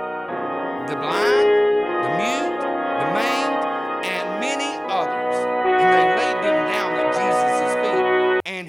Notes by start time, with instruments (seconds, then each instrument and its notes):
Already playing: tuba B1, pipe organ D#3 F#3 D#4 F#4, trombone section D#3 F#3, trumpet section A#4 D#5
0.28 tuba B1, timpani B2, pipe organ D#3 F3 D#4 G#4, trombone section D#3 F3, french horn section C#4, trumpet section G#4 D#5
1.07 trombone section D#3 F3, trumpet section G#4 D#5, french horn section G#4
1.82 trombone section D#3 F3, french horn section F4, trumpet section G#4 D#5
2.39 french horn section F4
2.58 trombone section D#3 F3, french horn section C#4, trumpet section G#4 D#5
4.84 tuba B1, pipe organ B2 F#3 D#4 B4, trombone section B2 F#3, french horn section B3, trumpet section B4 D#5
5.64 french horn section F#4
6.40 french horn section D#4
6.97 french horn section D#4
7.15 french horn section B3
7.93 french horn section F#4